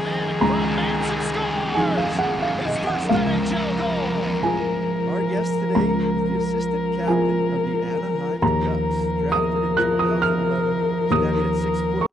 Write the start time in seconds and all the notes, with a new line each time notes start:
Already playing: D#3 F3 D#4 G#4 G#5
0.41 C#2 A#5
1.75 F3 D#4 G#4 G#5
1.97 F5
2.19 F#5
2.42 F5
2.65 D#5
2.87 F#5
3.09 C#2 F3 A#4 F5
4.43 F3 F4 A#4 G#5
5.75 C#2 A#5
7.08 F3 F4 A#4 G#5
8.42 D#2 F3 A#4 A#5
9.32 D#6
9.77 F3 F4 A#4 F#6
9.99 D#6
10.22 F6
11.11 D#2 D#6
12.01 C#6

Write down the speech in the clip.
man in front. Manson scores! His first NHL goal. Our guest today is the assistant captain of the Anaheim Ducks, drafted in 2011, standing at six foot